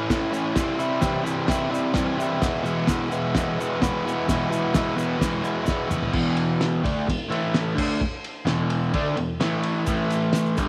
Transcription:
Already playing: E4
0.10 A2 E3 A3 C#4 E4, kick, snare, crash, shaker
0.31 A2 E3 A3 C#4 E4, shaker
0.54 C3 E3 G3 C4 E4, kick, snare, crash, shaker
0.78 C3 E3 G3 C4 E4, shaker
1.01 C3 E3 G3 C4 E4, kick, snare, crash, shaker
1.23 C3 E3 G3 C4 E4, shaker
1.47 C3 E3 G3 C4 E4, kick, snare, crash, shaker
1.69 C3 E3 G3 C4 E4
1.74 shaker
1.94 C3 E3 G3 C4 E4, kick, snare, crash, shaker
2.17 C3 E3 G3 C4 E4, shaker
2.40 E2 B2 E3 G#3 B3 E4, kick, snare, crash, shaker
2.63 E2 B2 E3 G#3 B3 E4, shaker
2.87 E2 B2 E3 G#3 B3 E4, kick, snare, crash, shaker
3.10 E2 B2 E3 G#3 B3 E4, shaker
3.35 E2 B2 E3 G#3 B3 E4, kick, snare, crash, shaker
3.59 E2 B2 E3 G#3 B3 E4, shaker
3.81 E2 B2 E3 G#3 B3 E4, kick, snare, crash, shaker
4.05 E2 B2 E3 G#3 B3 E4, shaker
4.27 E2 B2 E3 G#3 B3 E4, kick, snare, crash, shaker
4.48 E2 B2 E3 G#3 B3 E4
4.53 shaker
4.73 E2 B2 E3 G#3 B3 E4, kick, snare, crash, shaker
4.95 E2 B2 E3 G#3 B3 E4, shaker
5.18 E2 B2 E3 G#3 B3 E4, kick, snare, crash
5.22 shaker
5.42 E2 B2 E3 G#3 B3 E4, shaker
5.63 E2 B2 E3 G#3 B3 E4, shaker
5.68 kick, snare
5.88 E2 B2 E3 G#3 B3 E4, mid tom, shaker
6.03 floor tom
6.13 E2 B2 E3, kick, crash
6.37 ride
6.61 snare, ride
6.83 D3 A3 D4, kick, ride
7.06 E2 B2, kick, ride
7.28 A2 E3 A3, ride
7.54 snare, ride
7.75 D3 A3 D4, kick, crash
8.01 kick
8.24 ride
8.45 E2 B2 E3, snare, ride
8.70 ride
8.93 D3 A3 D4, kick, ride
9.16 E2 B2, ride
9.40 A2 E3 A3, snare, ride
9.63 ride
9.86 A2 E3 A3, kick, ride, shaker
10.10 ride, shaker
10.33 snare, ride, shaker
10.46 shaker
10.57 G2 D3 G3, kick, ride, shaker

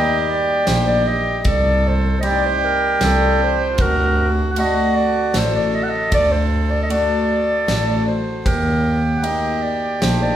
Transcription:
Already playing: G3 A#3 D#4 G4 D#5
0.20 D#5
0.29 D5
0.67 A#1 G3 A#3 D#4 C5, snare, ride
0.87 D5
1.07 D#5
1.38 D#5
1.45 C2 A4 D5, kick, ride
1.88 C5
2.20 G3 C4 D#4 G4 D#5, ride
2.27 D5
2.45 C5
2.65 A#4
3.01 C2 G3 C4 D4 A4, snare, ride
3.43 C5
3.71 F4
3.78 D2 F#4 A#4, kick, ride
4.50 F#5
4.56 D3 A3 F#4 D#5, ride
4.96 D5
5.33 A1 A3 D4 F#4 A4 C5, snare, ride
5.55 D5
5.75 D#5
5.83 F#5
5.89 D#5
6.12 D2 D5, kick, ride
6.31 C5
6.70 D5
6.83 D#5
6.88 A3 D4 F#4 D5, ride
7.67 A1 A3 D4 F#4, snare, ride
8.07 C5
8.45 D#2 G4 A#4, kick, ride
9.17 F#5
9.22 A#3 D#4 G4 D#5, ride
9.63 D5
10.01 A#1 A#3 D#4 A4 C5, snare, ride
10.22 D5

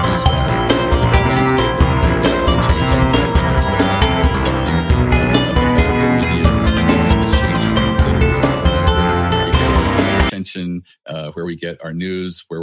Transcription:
Already playing: F2 C4 A4
0.04 A#1 E4 C5, closed hi-hat
0.26 C2 C3 G5, kick, closed hi-hat
0.48 A#1 E4, snare, closed hi-hat
0.70 C5, snare, closed hi-hat
0.91 A#3 D5, kick, closed hi-hat
1.03 A#1
1.13 E4 G4, kick, closed hi-hat
1.25 C3
1.36 A#3 G4, snare, closed hi-hat
1.58 A#1 E4 C5, closed hi-hat
1.80 C2 C3 A#4, kick, closed hi-hat
2.03 A#1 E4, kick, snare, closed hi-hat
2.25 C5, snare, closed hi-hat
2.47 A#3 D5, kick, closed hi-hat
2.58 A#1
2.69 E4 A#4, kick
2.82 C3
2.91 A#3 C5, kick
3.02 kick
3.13 A#1 E4 A#4, snare
3.35 C2 C3 G3 A#3 E4 A#4 C5, kick, closed hi-hat
3.57 E4 A#4, kick, closed hi-hat
3.68 G2
3.79 G3 G4, snare, closed hi-hat
4.02 C3 A#3 A4, kick, closed hi-hat
4.24 E4 A#4, kick, closed hi-hat
4.34 C2
4.45 G2 C5, closed hi-hat
4.68 E2 A#4, closed hi-hat
4.89 B1 B2, kick, closed hi-hat
5.12 D4 G#4, kick, closed hi-hat
5.23 B1
5.34 E3 D5, snare, closed hi-hat
5.56 B2 G#3 B4, kick, closed hi-hat
5.77 D3 G#4, kick, closed hi-hat
5.90 B2
5.99 C#3, closed hi-hat
6.22 E2 B2 G#4, closed hi-hat
6.43 A1 A2 D5, kick, closed hi-hat
6.66 F4 C5, kick, closed hi-hat
6.77 E2 G4
6.87 C4 A4, snare, closed hi-hat
7.10 A2 E4 A#4, kick, closed hi-hat
7.33 G4 C5, kick, closed hi-hat
7.44 A1
7.53 A2 D5, closed hi-hat
7.76 C2 G4 C5, closed hi-hat
7.98 F1 F2, kick, closed hi-hat
8.20 D4 A4, kick, closed hi-hat
8.31 C2
8.43 F3 D5, snare, closed hi-hat
8.65 F2 C4 C5, kick, closed hi-hat
8.87 D4 A4, kick, closed hi-hat
8.98 F2
9.08 C3, closed hi-hat
9.31 A#1 A4, snare, closed hi-hat
9.53 C2 C3 G3 A#3 E4 G4 C5, kick, closed hi-hat
9.76 A#3 E4 G4 A#4, kick, closed hi-hat
9.86 G2
9.98 C3 G3 A#3 E4 G4, snare, closed hi-hat
10.19 C3 A#3 E4 G4 A4, kick, closed hi-hat

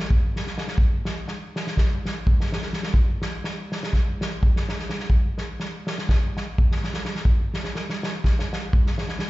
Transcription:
0.11 kick
0.36 snare
0.47 snare
0.58 snare
0.68 snare
0.78 kick
1.05 snare
1.28 snare
1.56 snare
1.67 snare
1.77 kick, snare
2.05 snare
2.27 kick
2.40 snare
2.52 snare
2.62 snare
2.73 snare
2.83 snare
2.94 kick
3.22 snare
3.44 snare
3.72 snare
3.83 snare
3.93 kick, snare
4.21 snare
4.43 kick
4.56 snare
4.69 snare
4.79 snare
4.90 snare
5.00 snare
5.10 kick
5.38 snare
5.60 snare
5.87 snare
5.98 snare
6.09 kick, snare
6.37 snare
6.58 kick
6.71 snare
6.84 snare
6.94 snare
7.05 snare
7.15 snare
7.25 kick
7.54 snare
7.64 snare
7.75 snare
7.90 snare
8.03 snare
8.24 kick, snare
8.39 snare
8.53 snare
8.73 kick
8.86 snare
8.98 snare
9.08 snare
9.19 snare

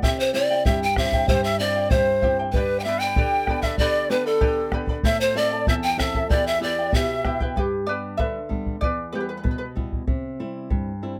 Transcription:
0.02 C3 E4 G4 C5 E5 G5, bombo low
0.20 C5
0.34 C4 E4 G4 C5 D5 E5 G5
0.50 E4 C5 G5
0.66 G2 E4 G4 C5 E5 G5, bombo low
0.83 G5
0.96 C4 E4 G4 C5 E5 G5, bombo rim, bombo low
1.13 E4 C5 G5, bombo low
1.28 G2 E4 G4 C5 E5 G5, bombo low
1.44 E5
1.59 C4 E4 G4 C5 D5 E5 G5
1.76 E4 C5 G5
1.90 G2 E4 G4 C5 E5 G5, bombo low
2.22 C4 E4 G4 C5 E5 G5, bombo low
2.39 E4 C5 G5
2.52 G2 G4 B4 G5, bombo low
2.56 B4 D5 B5
2.80 G5
2.84 B3 D4 G4 E5 G5
2.88 B4 D5 B5
3.00 D5 G5 B5
3.05 B4
3.16 D3 G4 B4 D5 G5 B5, bombo low
3.47 B3 D4 G4 B4 D5 G5 B5, bombo rim, bombo low
3.62 B4 D5 E5 B5, bombo low
3.78 D3 G4 B4 D5 G5 B5, bombo low
4.10 B3 D4 G4 B4 D5 G5 B5
4.26 A4 B4 D5 B5
4.41 D3 G4 B4 D5 G5 B5, bombo low
4.71 B3 D4 G4 B4 D5 G5 B5, bombo rim, bombo low
4.87 B4 D5 B5, bombo low
5.03 A2 E4 A4 C5 E5 A5, bombo low
5.21 C5
5.35 C4 E4 A4 D5 E5 A5
5.52 E4 A4 A5
5.67 E2 E4 A4 C5 E5 A5, bombo low
5.83 G5
5.97 C4 E4 A4 E5, bombo rim, bombo low
6.01 A5
6.15 E4 A4 A5, bombo low
6.29 E2 E4 G4 B4 D5 E5 G5, bombo low
6.47 E5
6.60 B3 E4 G4 B4 D5 E5 G5
6.79 E4 B4 G5
6.92 B2 E4 G4 B4 E5 G5, bombo low
7.24 B3 E4 G4 B4 E5 G5, bombo rim, bombo low
7.40 E4 B4 G5, bombo low
7.56 G2 G4 B4, bombo low
7.86 G3 B3 D4 B4 D5
8.17 D3 B4 E5, bombo low
8.49 G3 B3 D4, bombo low
8.66 bombo low
8.81 E2 B4 D5, bombo low
9.13 G3 B3 E4 G4 B4
9.20 B4
9.29 B4
9.37 B4
9.44 B2 B4, bombo low
9.51 B4
9.58 B4
9.76 G3 B3 E4, bombo low
9.92 bombo low
10.07 C3, bombo low
10.40 G3 C4 E4
10.70 G2, bombo low
11.03 G3 C4 E4

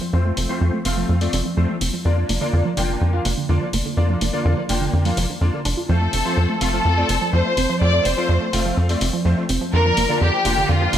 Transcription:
0.01 F3
0.13 F2 F3 A3 C4 F4 C5
0.25 A3
0.37 F1 C4, open hi-hat
0.49 F3 A3 C4 F4 C5
0.61 F2 F3
0.73 A3
0.85 F1 A3 C4 F4 F5, open hi-hat
0.97 F3
1.09 F2 F3
1.21 A3 C4 F4 D5, open hi-hat
1.33 F1 C4, open hi-hat
1.45 F3
1.57 F2 F3 A3 C4 F4 C5
1.69 A3
1.81 F1 C4, open hi-hat
1.93 F3
2.05 F2 D3 A#3 D4 F4 D5
2.17 F3
2.29 F1 A#3, open hi-hat
2.41 D3 A#3 D4 F4 D5
2.53 F2 D3
2.65 F3
2.77 F1 A#3 D4 F4 G5, open hi-hat
2.89 D3
3.01 F2 D3
3.13 F3 A#3 D4 F4 F5
3.25 F1 A#3, open hi-hat
3.37 D3
3.49 F2 D3 A#3 D4 F4 D5
3.61 F3
3.73 F1 A#3, open hi-hat
3.86 D3
3.97 F2 D3 A#3 D4 F4 D5
4.10 F3
4.21 F1 A#3, open hi-hat
4.33 D3 A#3 D4 F4 D5
4.45 F2 D3
4.58 F3
4.69 F1 A#3 D4 F4 G5, open hi-hat
4.81 D3
4.93 F2 D3
5.05 F3 A#3 D4 F4 F5, open hi-hat
5.17 F1 F3, open hi-hat
5.30 D3
5.41 F2 D3 A#3 D4 F4 D5
5.53 D3
5.65 F1 D4, open hi-hat
5.77 F4
5.89 F2 F3 A3 C4 F4 A4 C5
6.01 A3
6.13 F1 C4, open hi-hat
6.25 F3 A3 C4 F4 C5
6.37 F2 F3
6.49 A3
6.61 F1 A3 C4 F4 A4 F5, open hi-hat
6.74 F3
6.85 F2 F3
6.97 A3 C4 F4 D5
7.09 F1 C4, open hi-hat
7.21 F3
7.33 F2 F3 A3 C4 F4 C5
7.45 A3
7.57 F1 C4, open hi-hat
7.69 F3
7.81 F2 F3 A3 C4 F4 C5 D5
7.93 A3
8.05 F1 C4 C5, open hi-hat
8.17 F3 A3 C4 F4 C5
8.29 F2 F3
8.41 A3
8.53 F1 A3 C4 F4 F5, open hi-hat
8.65 F3
8.77 F2 F3
8.89 A3 C4 F4 D5, open hi-hat
9.01 F1 C4, open hi-hat
9.13 F3
9.25 F2 F3 A3 C4 F4 C5
9.37 A3
9.49 F1 C4, open hi-hat
9.61 F3
9.73 F2 D3 A#3 D4 F4 A#4 D5
9.85 F3
9.97 F1 A#3, open hi-hat
10.09 D3 A#3 D4 F4 D5
10.21 F2 D3 G4
10.33 F3
10.45 F1 A#3 D4 F4 G5, open hi-hat
10.57 D3
10.69 F2 D3 F4
10.81 F3 A#3 D4 F4 F5
10.93 F1 A#3, open hi-hat

